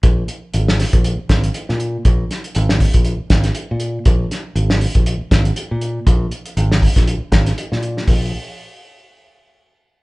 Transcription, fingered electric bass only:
X:1
M:4/4
L:1/16
Q:"Swing 16ths" 1/4=119
K:Ab
V:1 name="Fingered electric bass" clef=bass
B,,,2 z2 A,,,3 B,,,2 z A,,,2 z B,,3 | B,,,2 z2 A,,,3 B,,,2 z A,,,2 z B,,3 | B,,,2 z2 A,,,3 B,,,2 z A,,,2 z B,,3 | B,,,2 z2 A,,,3 B,,,2 z A,,,2 z B,,3 |
B,,,2 z12 z2 |]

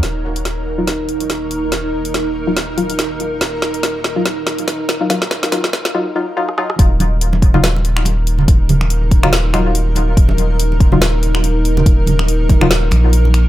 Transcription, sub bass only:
X:1
M:4/4
L:1/8
Q:"Swing 16ths" 1/4=142
K:Ebm
V:1 name="Sub bass" clef=bass
E,,,8 | E,,,8 | E,,,8 | E,,,4 z4 |
E,,,8 | E,,,8 | E,,,8 | E,,,4- E,,, B,,,3 |]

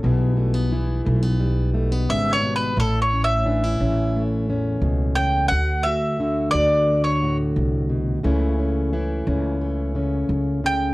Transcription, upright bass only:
X:1
M:4/4
L:1/8
Q:1/4=88
K:Amix
V:1 name="Upright bass" clef=bass
B,,,3 B,,,3 ^G,,,2 | A,,,3 A,,,3 C,,2 | D,,3 D,,3 =C,,2 | C,,3 C,,3 C,,2 |]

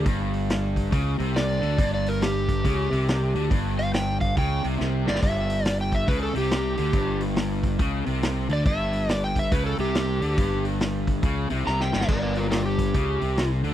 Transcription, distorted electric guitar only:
X:1
M:4/4
L:1/8
Q:"Swing" 1/4=140
K:C
V:1 name="Distorted electric guitar" clef=bass
G,,4 ^C, =C,2 D, | G,,4 ^C, =C,2 D, | G,,4 ^C, =C, C, G,, | G,,4 ^C, =C,2 D, |
G,,4 ^C, =C,2 D, | G,,4 ^C, =C,2 D, | G,,4 ^C, =C, C, G,, | G,,4 ^C, =C,2 D, |]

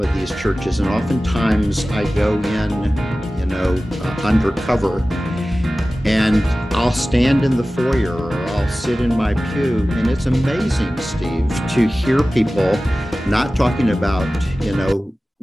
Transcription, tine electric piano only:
X:1
M:4/4
L:1/16
Q:"Swing 16ths" 1/4=112
K:Fdor
V:1 name="Tine electric piano"
[F,B,EA]2 z2 [F,B,EG]2 [F,B,EA]4 z6 | [F,B,EA]2 z2 [F,B,EA]2 [F,B,EA]4 z6 | [F,B,EA]2 z2 [F,B,EA]2 [F,B,EF]4 z6 | [F,B,EA]2 z2 [F,B,EA]2 [F,B,EA]4 e2 f2 b2 |
[F,B,EA]2 z2 [F,B,EF]2 [F,B,EA]4 z6 | [F,B,EA]2 z2 [F,B,EA]2 [F,B,EG]4 d e f2 a2 | [F,B,EA]2 z2 [F,B,EA]2 [F,B,EA]4 z6 |]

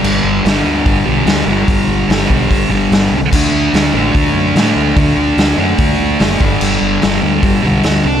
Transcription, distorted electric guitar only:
X:1
M:4/4
L:1/8
Q:1/4=146
K:G
V:1 name="Distorted electric guitar" clef=bass
[G,,D,G,]2 [G,,D,G,]3 [G,,D,G,]2 [G,,D,G,]- | [G,,D,G,]2 [G,,D,G,]3 [G,,D,G,]2 z | [D,A,D]3 [D,A,D]3 [D,A,D]2 | [D,A,D]3 [D,A,D]3 [D,A,D] [G,,D,G,]- |
[G,,D,G,]2 [G,,D,G,]3 [G,,D,G,]2 z |]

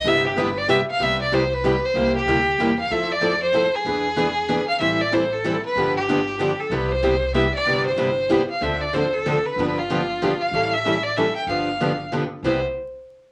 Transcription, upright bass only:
X:1
M:3/4
L:1/8
Q:"Swing" 1/4=189
K:C
V:1 name="Upright bass" clef=bass
G,,,6 | C,,6 | C,,2 D,,2 E,,2 | F,,6 |
E,,6 | A,,,6 | G,,,6 | C,,6 |
G,,,6 | D,,6 | G,,,6 | A,,,6 |
G,,,6 | C,, z4 z |]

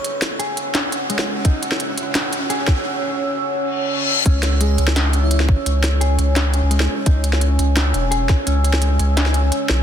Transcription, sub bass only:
X:1
M:4/4
L:1/16
Q:1/4=171
K:C#m
V:1 name="Sub bass" clef=bass
z16 | z16 | z16 | C,,6 C,,8 G,,, z |
C,,6 C,,4- C,, C,,3 z2 | C,,6 C,,4 E,,,4 z2 | C,,6 C,,6 z2 B,,,2 |]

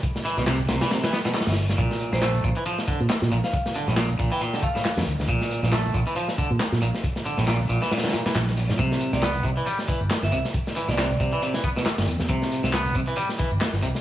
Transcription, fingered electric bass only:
X:1
M:4/4
L:1/16
Q:"Swing 16ths" 1/4=137
K:Cmix
V:1 name="Fingered electric bass" clef=bass
z3 C,,3 C,, z6 G,,,3 | B,,, z2 B,,,3 B,,, z4 B,, z B,, B,,, z | z3 B,,,3 B,,, z6 F,, D,, D,, | B,,, z2 B,,,3 B,,, z4 B,, z B,, B,,, z |
z3 B,,,3 B,,, z4 z B,,,3 B,, | C,, z2 C,,3 C,, z4 G,,, z G,,, C,, z | z3 C,,3 C,, z6 G,,, E,, E,, | C,, z2 C,,3 C,, z4 G,,, z G,,, C,, z |]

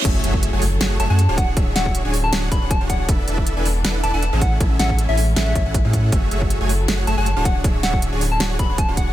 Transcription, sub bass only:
X:1
M:4/4
L:1/16
Q:"Swing 16ths" 1/4=158
K:F#m
V:1 name="Sub bass" clef=bass
F,,,2 F,,,3 F,,,3 F,,,2 F,,, F,,2 D,,,3 | D,,,2 D,,,3 D,,,3 D,,,2 D,,, D,,,2 D,,,3 | E,,,2 E,,,3 E,,,3 E,,,2 E,,, E,,,2 A,,,3 | A,,,2 A,,,3 A,,,3 A,,,2 A,,, A,,,2 A,,3 |
F,,,2 F,,,3 F,,,3 F,,,2 F,,, F,,,2 D,,,3 | D,,,2 D,,,3 D,,,3 D,,,2 D,,, D,,,2 D,,,3 |]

